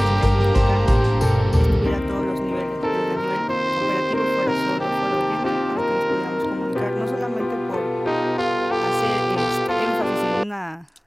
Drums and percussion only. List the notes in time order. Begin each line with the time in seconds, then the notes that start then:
0.22 kick, closed hi-hat, tambourine
0.39 snare
0.55 kick, closed hi-hat, tambourine
0.88 kick, closed hi-hat, tambourine
1.04 closed hi-hat
1.21 high tom, tambourine
1.53 mid tom, tambourine
1.69 floor tom